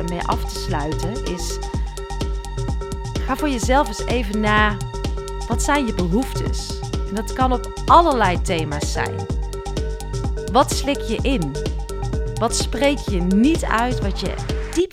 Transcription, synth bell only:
0.32 0.35 G4 medium
0.56 0.61 G4 medium
0.92 0.95 G4 medium
1.03 1.06 G4 medium
1.16 1.18 G4 medium
1.27 1.32 F4 medium
1.50 1.53 G4 medium
1.97 2.01 G4 medium
2.21 2.26 G4 medium
2.57 2.60 G4 medium
2.81 2.86 G4 medium
3.16 3.19 G4 medium
3.39 3.44 G4 loud
3.75 3.78 G4 medium
3.99 4.04 G4 medium
4.34 4.37 G4 medium
4.57 4.63 G4 loud
4.94 4.96 G4 medium
5.17 5.22 G4 loud
5.52 5.55 G4 medium
5.75 5.81 G4 loud
6.12 6.15 G4 medium
6.35 6.40 G4 loud
6.70 6.73 G4 medium
6.93 6.99 G4 loud
7.30 7.33 G4 medium
7.53 7.58 G4 loud
7.88 7.91 G4 medium
8.12 8.17 G4 loud
8.48 8.51 G4 medium
8.72 8.78 D5 medium
8.95 9.00 A#4 medium
9.06 9.11 G4 medium
9.53 9.57 G4 medium
9.77 9.85 A4 medium
10.13 10.16 G4 medium
10.37 10.44 A4 medium
10.71 10.75 G4 medium
10.95 11.03 A4 medium
11.32 11.34 G4 medium
11.55 11.62 A4 medium
11.90 11.93 G4 medium
12.13 12.21 A4 medium
12.50 12.52 G4 medium
12.73 12.80 A4 medium
13.08 13.11 G4 medium
13.31 13.39 A4 medium
13.68 13.70 G4 medium
13.91 13.98 A4 medium
14.26 14.29 G4 medium
14.49 14.57 A4 medium

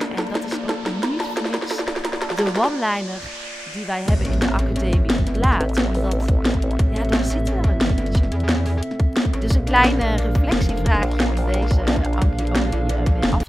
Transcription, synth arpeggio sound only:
0.01 0.17 A#4 medium
0.18 0.29 A4 loud
0.35 0.46 A4 medium
0.52 0.68 A#4 medium
0.69 0.80 A4 loud
0.86 0.97 A4 medium
1.03 1.19 A#4 medium
1.20 1.30 A4 loud
1.37 1.47 A4 medium
1.54 1.70 A#4 medium
1.71 1.81 A4 medium
1.88 1.98 A4 medium
2.05 2.20 A#4 medium
2.22 2.32 A4 loud
2.39 2.49 A4 medium
2.55 2.71 A#4 medium

